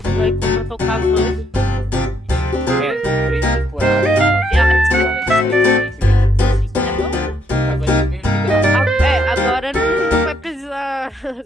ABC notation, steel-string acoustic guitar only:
X:1
M:4/4
L:1/16
Q:"Swing" 1/4=161
K:Cm
V:1 name="Steel-string acoustic guitar"
[C,^F,=A,D^F]2 z2 [C,F,A,DF] z3 [C,F,A,DF]2 [A,DF]2 [C,F,A,DF] z3 | [C,F,CDG]2 z2 [C,F,CDG] z3 [C,F,CDG]2 [CDG]2 [C,F,CDG] z3 | [C,G,B,EG]2 z2 [C,G,B,EG] z3 [C,G,B,EG]2 [B,EG]2 [C,G,B,EG] z3 | [D,=A,C^F=A]2 z2 [D,A,CFA] z3 [D,A,CFA]2 [CFA]2 [D,A,CFA] z3 |
[D,F,=B,DG]2 z2 [D,F,B,DG] z3 [D,F,B,DG]2 [B,DG]2 [D,F,B,DG] z3 | [C,G,B,EG]2 z2 [C,G,B,EG] z3 [C,G,B,EG]2 [B,EG]2 [C,G,B,EG] z3 | [E,G,B,DG]2 z2 [E,G,B,DG] z3 [E,G,B,DG]2 [B,DG]2 [E,G,B,DG] z3 |]